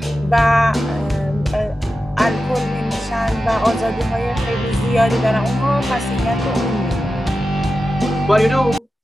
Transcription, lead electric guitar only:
2.20 D4 B4
2.55 D4 B4
2.92 D4 B4
3.31 E4 A4
3.66 E4 A4
4.00 E4 A4
5.10 D4 B4
5.46 D4 B4
5.84 D4 B4
6.19 C4 A4
6.56 C4 A4
6.92 C4 A4
7.27 G4

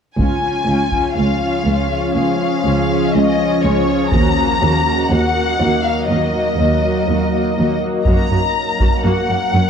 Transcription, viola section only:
0.19 C#4 F4
0.43 C#4 F4
0.68 C#4 F4
0.92 C#4 F4
1.17 C#4 F4
1.41 C#4 F4
1.66 C#4 F4
1.91 C#4 F4
2.16 C#4 F4
2.40 C#4 F4
2.65 C#4 F4
2.89 C#4 F4
3.14 C#4 F4
3.38 C#4 F4
3.63 C#4 F4
3.88 C#4 F4
4.12 A#3 F#4
4.37 A#3 F#4
4.61 A#3 F#4
4.85 A#3 F#4
5.11 A#3 F#4
5.35 A#3 F#4
5.60 A#3 F#4
5.85 A#3 F#4
6.10 A#3 F#4
6.34 A#3 F#4
6.58 A#3 F#4
6.84 A#3 F#4
7.09 A#3 F#4
7.33 A#3 F#4
7.57 A#3 F#4
7.81 A#3 F#4
8.06 A#3 F#4
8.31 A#3 F#4
8.80 A#3 F#4
9.03 A#3 F#4
9.29 A#3 F#4
9.54 F#3 C#4

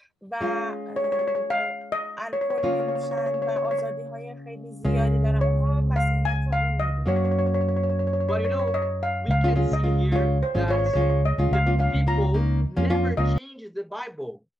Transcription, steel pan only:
0.96 C#5
1.04 C#5
1.12 C#5
1.19 C#5
1.28 C#5
1.35 C#5
1.50 F5
1.92 D#5
2.33 C#5
2.41 C#5
2.50 C#5
2.58 C#5
2.65 C#5
2.73 C#5
2.80 C#5
2.89 C#5
2.95 C#5
3.03 C#5
3.11 C#5
3.18 C#5
3.26 C#5
3.34 C#5
3.42 C#5
3.49 C#5
3.56 C#5
3.65 C#5
3.71 C#5
3.79 C#5
5.41 C#5
5.96 F5
6.25 G#5
6.53 F5
6.80 D#5
7.08 C#5
7.16 C#5
7.25 C#5
7.32 C#5
7.39 C#5
7.46 C#5
7.54 C#5
7.61 C#5
7.68 C#5
7.77 C#5
7.83 C#5
7.90 C#5
7.99 C#5
8.07 C#5
8.13 C#5
8.21 C#5
8.29 C#5
8.37 C#5
8.45 C#5
8.52 C#5
8.60 C#5
8.68 C#5
8.74 C#5 D#5
8.82 C#5
9.03 F5
9.31 F5
9.73 D#5
10.16 C#5
10.43 C5
10.70 C#5
10.78 C#5
10.86 C#5
10.94 C#5
11.01 C#5
11.10 C#5
11.25 D#5
11.53 F5
11.80 F5
12.08 A#5
13.17 D#5

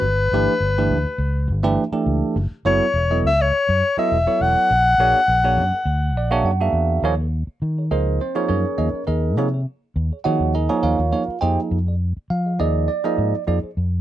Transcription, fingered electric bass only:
0.02 G1
0.32 G1
0.60 G1
0.89 D2
1.05 muted fingered electric bass stroke
1.18 C#2
1.48 G1
1.92 muted fingered electric bass stroke
2.06 C#2
2.36 F#1
2.51 muted fingered electric bass stroke
2.65 F#1
2.94 E1
3.23 C#2
3.69 F#2
3.97 muted fingered electric bass stroke
4.12 E1
4.41 E1
4.71 A#1
4.98 A#1
5.28 A#1
5.57 F#2
5.72 muted fingered electric bass stroke
5.85 D2
6.15 A#1
6.44 F#2
6.73 E2
7.02 D#2
7.47 muted fingered electric bass stroke
7.62 D#3
7.91 C#2
8.49 F#2
8.78 D#2
8.93 muted fingered electric bass stroke
9.08 D#2
9.38 C3
9.96 D#2
10.26 D#3
10.40 D#2
10.83 D#2
10.99 D#2
11.28 muted fingered electric bass stroke
11.42 F2
11.71 F2
12.17 muted fingered electric bass stroke
12.30 F3
12.60 D#2
13.18 G#2
13.48 F2
13.63 muted fingered electric bass stroke
13.77 F2

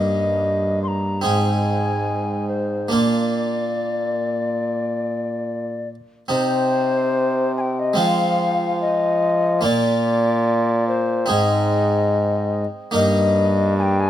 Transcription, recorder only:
Already playing: D#5
0.83 C6
0.88 A#5
1.24 G#5
2.48 C5
2.92 D5
6.30 C5
7.57 G5 G#5
7.79 D#5
7.98 F5
8.81 D#5
9.64 D5
10.88 C5
11.31 D#5
12.95 D#5
13.78 G#5
13.82 G5
14.00 G#5

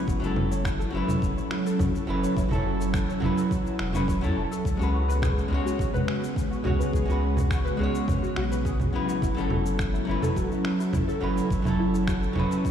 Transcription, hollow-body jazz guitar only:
Already playing: F#3 C#4 E4 B4
0.20 F#3 C#4
0.24 E4 A4
0.91 F#3 C#4
0.95 E4 B4
2.07 F#3 C#4 E4 B4
2.49 F#3 C#4
2.53 E4 A4
3.20 F#3 C#4 E4
3.26 B4
3.93 F#3 C#4 E4 B4
4.21 F#3 C#4 E4 A4
4.77 G#3 C#4
4.81 F#4 B4
5.48 G#3 C#4
5.53 F#4 C#5
6.64 G#3 C#4 F#4 C#5
7.06 G#3 C#4
7.10 F#4 B4
7.77 G#3 C#4
7.81 F#4 C#5
8.93 F#3 C#4 E4 B4
9.35 F#3 C#4 E4
9.40 A4
10.05 F#3 C#4
10.09 E4 B4
11.21 F#3 C#4 E4 B4
11.62 F#3 C#4
11.66 E4 A4
12.33 F#3 C#4
12.37 E4 B4

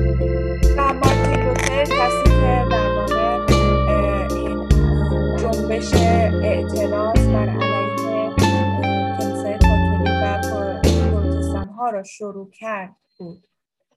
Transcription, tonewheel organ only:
Already playing: F3 C5 E5
2.25 G#3 D4 A#4
7.15 G3 C#4 A4

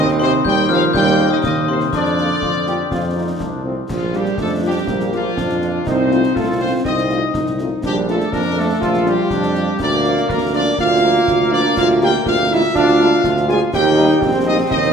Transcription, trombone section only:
Already playing: C4
0.46 A#3
1.94 D4
2.42 F4
2.68 G4
2.92 F4
3.16 D#4
3.40 D4
3.65 C4
4.39 D4
4.88 A#3
5.37 D4
5.85 D#4
6.35 F4
6.85 C4
7.35 D#4
7.84 D4
8.32 D4
8.81 F4
9.31 D4
9.80 A#3
10.76 A#3
12.75 D4
13.25 F4
13.75 D#4
14.23 C4

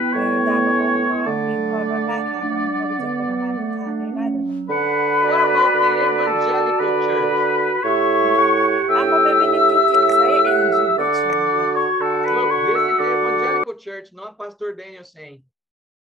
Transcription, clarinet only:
Already playing: E4
0.15 G3
0.43 A3
0.71 C#4
0.99 E4
1.26 D3
1.56 F#3
1.83 A3
2.13 D4
2.42 A3
2.69 F#3
2.99 D3
3.29 F#3
3.58 A3
3.86 D4
4.15 A3
4.44 F#3
4.71 F#5
5.22 D5
7.85 E5
8.38 F#5
8.89 G5
9.42 E5
10.99 F#5
12.03 F#5

